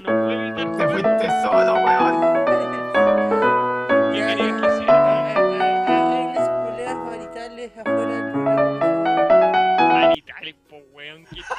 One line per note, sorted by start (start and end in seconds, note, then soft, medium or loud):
0.07 0.47 A2 soft
0.07 1.03 A3 soft
0.07 0.81 C#5 medium
0.57 0.95 E3 soft
0.80 1.05 D5 medium
1.04 1.43 A3 soft
1.04 1.19 E5 medium
1.28 1.43 F#5 medium
1.52 1.91 F#3 soft
1.52 1.76 E5 medium
1.75 1.88 F#5 medium
1.87 2.00 A5 medium
1.99 2.38 E3 soft
1.99 3.86 B3 soft
1.99 2.21 G#5 medium
2.22 2.35 E5 medium
2.35 2.47 C#5 soft
2.47 2.85 B2 soft
2.47 2.91 D5 medium
2.94 3.34 G#2 medium
2.94 3.07 C#5 medium
3.07 3.19 D5 soft
3.18 3.30 C#5 soft
3.31 3.43 A4 medium
3.42 3.81 B2 soft
3.42 3.90 B4 medium
3.89 4.29 A2 soft
3.89 4.82 C#4 soft
3.89 4.62 C#5 medium
4.40 4.77 A3 soft
4.63 4.84 D5 medium
4.88 5.26 D3 soft
4.88 5.82 B3 soft
4.88 5.31 E5 medium
5.36 5.76 F#3 soft
5.36 5.57 D5 medium
5.60 5.85 F#5 medium
5.87 6.22 E3 soft
5.87 6.27 B3 soft
5.87 6.27 E4 soft
5.87 6.37 F#5 medium
6.36 6.72 B2 soft
6.36 7.61 E5 soft
6.87 7.21 E2 soft
7.86 8.26 A2 soft
7.86 9.76 C#4 soft
7.86 8.43 C#5 medium
8.34 8.73 C#3 soft
8.46 8.59 E5 soft
8.57 8.80 D5 medium
8.81 9.21 E3 soft
8.81 9.04 E5 medium
9.05 9.18 F#5 medium
9.17 9.30 D5 medium
9.30 9.70 F#3 soft
9.30 9.43 E5 medium
9.41 9.54 G#5 medium
9.54 9.79 F#5 medium
9.78 10.14 E3 soft
9.78 10.14 B3 soft
9.78 9.91 G#5 medium
9.90 10.03 F#5 medium
10.03 10.14 E5 medium